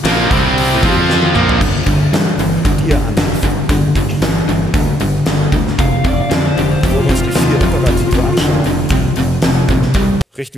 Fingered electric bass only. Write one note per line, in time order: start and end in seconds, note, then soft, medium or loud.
0.05 0.29 A#1 loud
0.31 0.79 C2 loud
0.83 1.31 F2 medium
1.35 1.59 A#1 medium
1.61 1.79 G1 medium
1.87 2.05 G1 medium
2.12 2.31 G2 medium
2.38 2.57 G1 medium
2.65 2.83 G1 medium
2.90 3.09 G1 medium
3.17 3.35 F1 medium
3.43 3.62 G1 medium
3.69 3.88 G1 medium
3.96 4.14 G1 medium
4.21 4.40 G1 medium
4.47 4.66 G1 medium
4.74 4.93 D2 loud
5.00 5.19 G1 medium
5.27 5.45 G1 medium
5.52 5.71 D2 loud
5.79 5.97 F1 medium
6.05 6.23 F1 medium
6.31 6.49 F2 loud
6.57 6.75 F1 medium
6.83 7.01 F1 loud
7.09 7.27 F1 medium
7.36 7.54 D#2 medium
7.61 7.79 F1 medium
7.87 8.05 F1 medium
8.13 8.31 F1 medium
8.40 8.58 F1 medium
8.66 8.84 F1 medium
8.90 9.09 C2 medium
9.18 9.36 F1 medium
9.44 9.62 F1 medium
9.69 9.87 A#1 medium
9.95 10.13 C2 medium